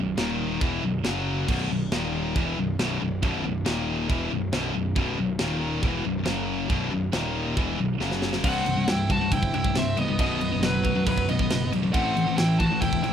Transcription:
Already playing: B0 B1 F#2
0.17 D#1 D#2 A#2 D#3, snare, china
0.61 E1 E2 B2 E3, kick, china
0.83 B0 B1 F#2
1.04 F#1 F#2 C#3 F#3, snare, china
1.48 B0 B1 F#2 B2, kick, crash, china
1.70 B0 B1 F#2
1.92 D#1 D#2 A#2 D#3, snare, china
2.35 E1 E2 B2 E3, kick, china
2.57 B0 B1 F#2
2.79 B0 B1 F#2 B2, snare, china
3.01 B0 B1 F#2
3.22 B0 B1 F#2 B2, kick, china
3.44 B0 B1 F#2
3.65 D#1 D#2 A#2 D#3, snare, china
4.08 E1 E2 B2 E3, kick, china
4.31 B0 B1 F#2
4.51 B0 B1 F#2 B2, snare, china
4.74 B0 B1 F#2
4.96 B0 B1 F#2 B2, kick, china
5.18 B0 B1 F#2
5.39 D#1 D#2 A#2 D#3, snare, china
5.82 E1 E2 B2 E3, kick, china
6.04 B0 B1 F#2
6.25 F#1 F#2 C#3 F#3, snare, china
6.69 B0 B1 F#2 B2, kick, china
6.91 B0 B1 F#2
7.13 D#1 D#2 A#2 D#3, snare, china
7.57 E1 E2 B2 E3, kick, china
7.78 B0 B1 F#2
8.00 F#1 F#2 C#3 F#3, snare
8.11 snare
8.22 snare
8.33 snare
8.44 C1 C2 G2 C3 E3 G3 C4 G4 C5 F#5, kick, crash
8.66 C1 C2 G2, crash
8.76 C2 G2
8.88 C1 C2 G2 E4 G5, snare, crash
9.10 C1 C2 G2 F#4 A5, kick, crash
9.21 C2 G2
9.32 G1 C2 G2 E4 G5, kick, crash
9.43 kick
9.54 C1 C2 G2 E4 G5, crash
9.64 C2 G2, kick
9.75 C1 C2 G2 C4 E5, snare, crash
9.97 C1 C2 G2 B3 D#5, crash
10.08 C2 G2
10.18 B0 B1 F#2 B2 D#3 F#3 B3 F#4 B4 D#5, kick, crash
10.40 B0 B1 F#2, crash
10.52 B1 F#2
10.62 F#1 B1 F#2 F#3 B4, snare, crash
10.83 B0 B1 F#2, kick, crash
10.95 B1 F#2
11.06 B0 B1 F#2 F#3 B4, kick, crash
11.18 kick
11.28 B0 B1 F#2 B3 D#5, crash
11.39 B1 F#2, kick
11.50 F#1 B1 F#2, snare, crash
11.72 A1 B1 F#2, crash
11.83 B1 F#2
11.92 A1 A2 E3 A3 C4 A4 C5 F#5, kick, crash
12.16 A1 A2 E3, crash
12.27 A2 E3
12.36 A1 A2 E3 E4 G5, snare, crash
12.59 A1 A2 E3 F#4 A5, kick, crash
12.71 A2 E3
12.80 E1 A2 E3 E4 G5, kick, crash
12.93 kick
13.03 A1 A2 E3 E4 G5, crash

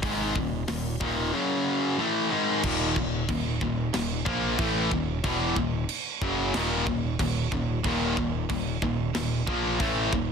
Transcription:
0.03 G#1 G#2 D#3 G#3, kick, open hi-hat
0.36 D#1 D#2 A#2, kick
0.68 D#1 D#2 A#2, snare, open hi-hat
1.01 D#1 D#2 A#2 D#3, kick
1.33 F#2 C#3 F#3
1.98 A2 E3 A3
2.30 G#2 D#3 G#3
2.64 D#1 D#2 A#2 D#3, kick, crash
2.96 D#1 D#2 A#2, kick
3.29 D#1 D#2 A#2, kick, crash
3.61 D#1 D#2 A#2, kick
3.94 D#1 D#2 A#2, snare, crash
4.25 A#1 A#2 F3 A#3, kick
4.58 A1 A2 E3 A3, kick, crash
4.91 D#1 D#2 A#2, kick
5.24 E1 E2 B2 E3, kick, crash
5.56 D#1 D#2 A#2, kick
5.89 crash
6.21 F#1 F#2 C#3 F#3, kick
6.54 D#1 D#2 A#2 D#3, snare, crash
6.87 D#1 D#2 A#2, kick
7.19 D#1 D#2 A#2, kick, crash
7.52 D#1 D#2 A#2, kick
7.84 D#1 D#2 A#2 D#3, kick, crash
8.17 D#1 D#2 A#2, kick
8.50 D#1 D#2 A#2, kick, crash
8.82 D#1 D#2 A#2, kick
9.15 D#1 D#2 A#2, snare, crash
9.47 A#1 A#2 F3 A#3, kick
9.80 A1 A2 E3 A3, kick, crash
10.12 D#1 D#2 A#2, kick

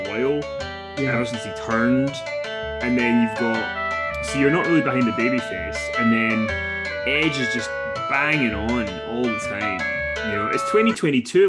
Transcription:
Already playing: D2
0.05 A3
0.42 C#4
0.59 E2 G3
0.97 D4
1.14 D2
1.34 A3
1.71 C#4
2.07 A1 E4
2.26 D4
2.44 A3
2.61 D2
2.81 D4
2.99 A3 A5
3.36 C#4 F#5
3.54 E2 G3
3.75 E5
3.91 D4
4.09 D2 D5
4.28 A3
4.47 C#5
4.64 C#4
4.84 A4
5.00 A1 E4
5.19 D4
5.38 A3
5.56 D2
5.75 D4
5.93 A3 E5
6.30 C#4 D5
6.48 E2 G3 C#5
6.85 D4
6.91 B4
7.03 D2
7.15 D5
7.22 A3
7.40 C#5
7.58 C#4 B4
7.95 A1 E4 A4
8.14 D4
8.32 A3
8.50 D2
8.69 D4
8.87 A3
9.24 D4 D5
9.42 E2 D5
9.61 B3 E5
9.79 D4 C#5
9.97 D2
10.16 A3 B4
10.35 A4
10.53 C#4
10.89 A1 E4 B4

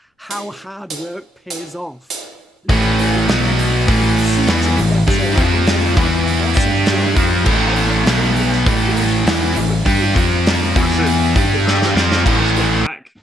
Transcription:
0.31 closed hi-hat
0.90 closed hi-hat
1.50 closed hi-hat
2.10 closed hi-hat
2.69 A1 A2 E3 A3, kick, open hi-hat
2.99 open hi-hat
3.29 B1 B2 F#3 B3, snare, open hi-hat
3.59 open hi-hat
3.88 A1 A2 E3 A3, kick, open hi-hat
4.18 open hi-hat
4.48 E2 E3 B3 E4, snare, open hi-hat
4.78 A1 A2 E3, open hi-hat
5.07 G2 G3 D4 G4, kick, open hi-hat
5.37 F2 F3 C4 F4, kick, open hi-hat
5.67 snare, open hi-hat
5.97 E2 E3 B3 E4, kick, open hi-hat
6.27 open hi-hat
6.55 G2 G3 D4 G4, kick, open hi-hat
6.86 snare, open hi-hat
7.16 F2 F3 C4 F4, kick, open hi-hat
7.45 A1 A2 E3 A3, kick, crash
7.76 open hi-hat
8.05 B1 B2 F#3 B3, snare, open hi-hat
8.36 open hi-hat
8.52 snare
8.66 A1 A2 E3 A3, kick, open hi-hat
8.97 open hi-hat
9.25 E2 E3 B3 E4, snare, open hi-hat
9.55 A1 A2 E3, open hi-hat
9.85 G2 G3 D4 G4, kick, open hi-hat
10.14 F2 F3 C4 F4, kick, open hi-hat
10.46 snare, open hi-hat
10.75 E2 E3 B3 E4, kick, open hi-hat
10.93 snare
11.06 open hi-hat
11.36 G2 G3 D4 G4, kick, open hi-hat
11.68 snare
11.82 snare
11.95 F2 F3 C4 F4, snare
12.12 snare
12.25 A1 A2 E3 A3, kick, crash
12.56 open hi-hat

